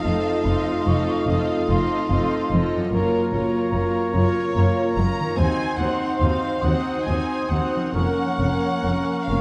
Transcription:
Already playing: F2 A3 D#4 D#5 F5
0.04 F1 F2 C4 F4 A4 D#5 A5
0.45 F1 F2 C4 F4 A4 D#5 C6
0.85 F1 F2 C4 F4 A4 D#5 C#6
1.27 F1 F2 C4 F4 A4 D#5 D#6
1.68 F1 F2 C4 F4 A4 D#5 C6
2.09 F1 F2 C4 F4 A4 D#5
2.51 F1 F2 C4 F4 A4 D#5
2.75 F#2
2.80 C#4
2.84 F4
2.89 F#2 A#3 A#4
2.93 F#1 A#3 F4 A#4 C#5 A#5
3.32 F#1 F#2 A#3 F4 A#4 C#5
3.73 F#1 F#2 A#3 F4 A#4 C#5
4.14 F#1 F#2 A#3 F4 A#4 C#5
4.55 F#1 F#2 A#3 F4 A#4 C#5
4.96 F#1 F#2 A#3 F4 A#4 C#5 A#5
5.19 D#3
5.24 C4
5.28 D#4
5.33 C5
5.37 D#2 C4 D#4 F#4 C5 G#5 C6
5.78 D#2 C4 D#4 F#4 C5 F#5
6.20 D#2 C4 D#4 F#4 C5 F5
6.62 D#2 C4 D#4 F#4 C5 F#5 D#6
7.05 D#2 C4 D#4 F#4 C5 G#5
7.49 D#2 C4 D#4 F#4 C5 F#5
7.76 F3
7.81 C#4
7.85 A#4
7.93 F1 F2 A#3 C#4 A#4 C#5 F#5 C#6
8.38 F1 F2 A#3 C#4 A#4 C#5
8.83 F1 F2 A#3 C#4 A#4 C#5
9.27 F1 F2 A#3 C#4 A#4 C#5 F5

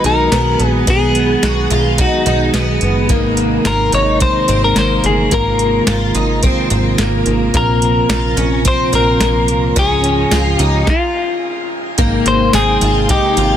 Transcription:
Already playing: D#3 F#3 G#3 B3 F#4
0.04 B1 D#4 A#4, closed hi-hat
0.32 B1 B3, snare, closed hi-hat
0.59 A#1, closed hi-hat
0.67 G#4
0.87 B1 B3 G#4, kick, closed hi-hat
1.15 closed hi-hat
1.43 B1 F#4, snare, closed hi-hat
1.70 B1 F4, closed hi-hat
1.98 D#4 F#4, kick, closed hi-hat
2.26 B1 D#4, closed hi-hat
2.54 B1 B3, snare, closed hi-hat
2.81 F#1, closed hi-hat
3.09 G#1 C3 A#3 D#4, kick, closed hi-hat
3.37 closed hi-hat
3.65 G#1 F4 A#4, snare, closed hi-hat
3.92 G#1 D#4 C#5, closed hi-hat
4.20 C4 C5, kick, closed hi-hat
4.48 G#1 C4, closed hi-hat
4.64 A#4
4.76 G#1 A#3 C5, snare, closed hi-hat
5.04 G1 G#4, closed hi-hat
5.31 G#1 A#3 F4 A#4, kick, closed hi-hat
5.59 closed hi-hat
5.87 G#1 F4, snare, closed hi-hat
6.15 G#1 D#4, closed hi-hat
6.43 C4, kick, closed hi-hat
6.70 G#1 C4, closed hi-hat
6.98 G#1 A#3, snare, closed hi-hat
7.26 G#1, closed hi-hat
7.54 A#1 A#2 F3 A#3 C4 A#4, kick, closed hi-hat
7.82 closed hi-hat
8.09 A#1 F4, snare, closed hi-hat
8.37 A#1 C#4, closed hi-hat
8.65 C4 C5, kick, closed hi-hat
8.93 A#1 C4 A#4, closed hi-hat
9.20 A#1 A#3, snare, closed hi-hat
9.48 C2, closed hi-hat
9.76 C#2 G#2 C#3 C#4 G#4, kick, closed hi-hat
10.04 closed hi-hat
10.31 C#2 F4, snare, closed hi-hat, tambourine
10.54 G4
10.59 C#2 D#4, closed hi-hat
10.87 F4, kick, snare
11.98 G#1 C3 G#3 A#3 D#4 G5, kick, closed hi-hat
12.26 G#1 C5, closed hi-hat
12.53 G#1 C4 G#4, snare, closed hi-hat, tambourine
12.81 G#1 F4, closed hi-hat
13.09 D#4 G4, kick, closed hi-hat
13.37 G#1 F4, closed hi-hat

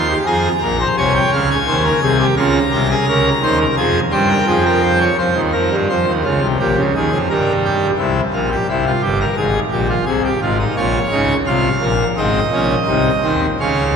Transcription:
Already playing: D#2 D#3 C6
0.09 G4
0.27 F2 F3 G#4 A#5
0.62 A#1 A#2 A#4
0.81 C5
0.98 C2 C3 C#5 G#5
1.16 G5
1.33 C#2 C#3 F5
1.51 G#5
1.67 D#2 D#3 C5
1.84 A#4
2.02 C2 C3 G#4
2.19 G4
2.37 C#2 C#3 F4 A#5
2.72 C2 C3 G4
2.91 G#4
3.08 C#2 C#3 A#4
3.43 D#2 D#3 C5
3.60 A#4
3.77 F2 F3 G#4 G#5
4.12 G2 G3 C5 G5
4.30 A#4
4.47 F2 F3 G#4
4.65 A#4
4.83 C5
5.00 C#5
5.18 F2 F3 C5
5.36 D#2 D#3
5.53 F2 F3 A#4
5.71 G2 G3
5.89 F2 F3 C5
6.07 D#2 D#3
6.24 C#2 C#3 F4
6.41 C2 C3
6.59 A#1 A#2 G4
6.77 C#2 C#3
6.95 D#2 D#3 G#4
7.12 F2 F3
7.30 G2 G3 A#4
7.65 G4
7.99 C2 C3 E4
8.33 A#1 A#2 F4
8.52 G4
8.69 C2 C3 E4
8.87 F4
9.03 G1 G2 G4
9.21 A#4
9.37 G#1 G#2 G#4
9.72 A#1 A#2 G4
9.89 F4
10.06 C2 C3 G#4
10.25 G4
10.42 G#1 G#2 F4
10.59 D#4
10.77 A#1 A#2 F4 C#5
11.12 C#2 C#3 D#4
11.46 C2 C3 F4 F5
11.82 A#1 A#2 A#3
12.17 G#1 G#2 C4 D#5
12.53 A#1 A#2 C#4
12.87 C2 C3 D#4
13.23 D#2 D#3 C4
13.60 C#2 C#3 C#4 F5

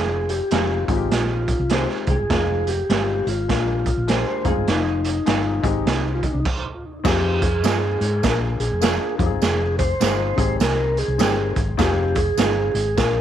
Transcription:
Already playing: F1 G#3 C4 D#4 F4 G#4
0.29 G4, closed hi-hat
0.51 F1 G#3 C4 D#4 F4 G#4, snare, closed hi-hat
0.88 G#1 G#3 C4 D#4 F4, kick, closed hi-hat
0.96 G4
1.11 A#1, snare, closed hi-hat
1.48 kick, closed hi-hat
1.60 C2
1.69 D#3 G#3 C4 D#4 G4 C5, snare, closed hi-hat
1.89 snare
2.07 C2 D#3 G#3 C4 G4 G#4, kick, closed hi-hat
2.19 G1
2.30 F1 G#3 C4 D#4 F4, kick, snare, closed hi-hat
2.67 G4, closed hi-hat
2.89 G1 G#3 C4 D#4 F4 G#4, snare, closed hi-hat
3.26 G#1 F4, closed hi-hat
3.48 A#1 G#3 A#3 D4 F4, kick, snare, closed hi-hat
3.86 kick, closed hi-hat
3.97 A#1
4.07 F3 G#3 A#3 D4 G4 G#4 C5, snare, closed hi-hat
4.43 F1 G3 G#3 C4 D#4 F4 G#4, kick, closed hi-hat
4.48 G#3 G#4
4.57 G1
4.67 F1 D#4, snare, closed hi-hat
5.04 closed hi-hat
5.26 G1 G#3 C4 D#4 F4 G#4, snare, closed hi-hat
5.63 G#1 G#3 C4 D#4 G4, kick, closed hi-hat
5.86 C2, snare, closed hi-hat
6.15 F4
6.23 D#4, kick, closed hi-hat
6.33 C2 D4
6.40 D#4
6.45 kick, crash
7.04 F2 C4 D#4 F4 G4 G#4, kick, snare, crash, tambourine
7.42 G#4, kick, closed hi-hat
7.63 G2 F3 C4 D#4 F4 G#4, snare, closed hi-hat, tambourine
8.01 G#2, closed hi-hat
8.22 A#1 A#3 D4 F4 G#4 A#4, kick, snare, closed hi-hat, tambourine
8.60 A#1 G#4, closed hi-hat
8.71 F1
8.81 F3 A#3 D4 F4 G#4, snare, closed hi-hat, tambourine
9.18 F2 C4 D#4 F4 G4, kick, closed hi-hat
9.26 G#4
9.30 G1
9.42 F1 G#4, snare, closed hi-hat, tambourine
9.79 C5, kick, closed hi-hat
10.00 G1 G#3 C4 D#4 F4 G#4, snare, closed hi-hat, tambourine
10.36 G#1 C4 D#4 G4 G#4, kick, closed hi-hat
10.60 C2 A#4, snare, closed hi-hat, tambourine
10.97 G#4, closed hi-hat
11.08 C2
11.18 G1 G3 C4 D#4 G4 G#4, snare, closed hi-hat, tambourine
11.56 G#1, kick, closed hi-hat
11.77 F1 C4 D#4 F4 G4 G#4, kick, snare, closed hi-hat, tambourine
12.15 G#4, kick, closed hi-hat
12.37 G1 G#3 C4 D#4 F4 G#4, snare, closed hi-hat, tambourine
12.74 G#1, closed hi-hat
12.97 A#1 A#3 D4 F4 G#4 A#4, kick, snare, closed hi-hat, tambourine

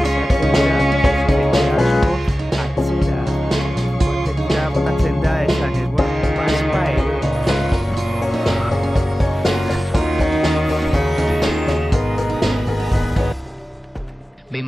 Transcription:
Already playing: C#2 C#3 G#3 C#4 F4 G#4 C#5 F5 C#6
0.05 C#4 F4, closed hi-hat
0.30 G#3 C#4 F4 G#4 C#5, kick, closed hi-hat
0.42 C#2 D#4
0.53 C#2 G#3 C#4 F4 G#4 D#5, snare, closed hi-hat
0.79 C#2 G#3 C#4 F4 G#4 D#5, closed hi-hat
0.92 C#4
1.04 C#2 G#3 C#4 F4 G#4 C#5, kick, closed hi-hat
1.28 C#2 G#3 C#4 D#4 F4 G#4 C#5, kick, closed hi-hat
1.52 C#2 G#3 C#4 F4 G#4 C#5 F5, snare, closed hi-hat
1.78 B1 G#3 C#4 F4 G#4 B4 G#5, open hi-hat
2.03 C#2 F4 G#4 C#5 F5 C#6, kick, crash
2.28 C#2, kick, closed hi-hat
2.39 D#4
2.52 C#2 C#4, snare, closed hi-hat
2.77 C#2 F3 G#3 C#4, closed hi-hat
2.89 C#4
3.02 C#2, kick, closed hi-hat
3.26 C#2 D#4, closed hi-hat
3.51 C#2 F4, snare, closed hi-hat
3.76 B1, snare, closed hi-hat
4.00 C#2 F4, kick, closed hi-hat
4.25 C#2, closed hi-hat
4.37 D#4
4.50 C#2 C#4, snare, closed hi-hat
4.74 C#2 F3 G#3 C#4, closed hi-hat
4.87 C#4
5.00 C#2, kick, closed hi-hat
5.24 C#2 D#4, kick, closed hi-hat
5.48 C#2 F4, snare, closed hi-hat
5.73 B1, closed hi-hat
5.98 C#2 C#3 D#3 C#4 D#4 F4 G#4 D#5 F5 C#6, kick, crash
6.23 C#4 D#4 F4 G#4, kick, closed hi-hat
6.36 D#4
6.47 C#2 C#4 D#4 F4 G#4, snare, closed hi-hat
6.72 C#2 C#4 D#4 F4 A#4, closed hi-hat
6.86 C#4
6.97 C#2 C#3 C#4 D#4 F4 B4, kick, closed hi-hat
7.22 C#2 A#2 C#4 D#4 F4 B4, closed hi-hat
7.47 C#2 G#2 C#4 D#4 F4 B4, snare, closed hi-hat
7.71 F#1 A#2 A#3 C#4 F#4 A#4 C#5 A#5, kick, snare, closed hi-hat
7.97 F4, closed hi-hat
8.22 A#3 C#4 F#4 C#5, closed hi-hat
8.34 D#4
8.46 F#1 A#3 C#4 F#4 A#4, snare, closed hi-hat
8.71 F#1 A#3 C#4 F#4 G#4, closed hi-hat
8.83 C#4
8.95 F#1 A#3 C#4 F#4 A#4, kick, closed hi-hat
9.20 F#1 A#3 C#4 D#4 F#4 C#5 G#5, kick, closed hi-hat
9.45 F#1 A#3 C#4 F4 F#4 A#4 F#5, snare, closed hi-hat
9.70 F#1 A#3 C#4 F#4 A#4, snare, closed hi-hat
9.94 D#2 D#3 C#4 D#4 F4 F#4 A#4 D#5 A#5 C#6, kick, closed hi-hat
10.19 C#4 D#4 F#4 C#5, kick, closed hi-hat
10.32 D#4
10.43 D#2 C#4 D#4 F#4 C#5, snare, closed hi-hat
10.69 D#2 C#4 D#4 F#4 A#4, closed hi-hat
10.82 C#4
10.93 D#2 C#3 C#4 D#4 F#4 C#5, kick, closed hi-hat
11.18 D#2 C#4 D#4 F#4 G#4, closed hi-hat
11.42 D#2 D#3 C#4 D#4 F4 F#4 G#4, snare, closed hi-hat
11.68 D#2 C#3 C#4 D#4 F#4 C#5, snare, closed hi-hat
11.92 G#1 G#2 B2 B3 D#4 F4 G#4 A#4 G#5 B5, kick, closed hi-hat
12.18 B3 D#4 G#4 A#4, closed hi-hat
12.30 D#4
12.42 G#1 B3 C#4 D#4 G#4 B4, snare, closed hi-hat
12.66 G#1 B3 D#4 G#4 A#4, closed hi-hat
12.80 B3
12.92 G#1 B3 D#4 G#4 B4, kick, closed hi-hat
13.16 G#1 B3 D#4 G#4 C#5, kick, closed hi-hat

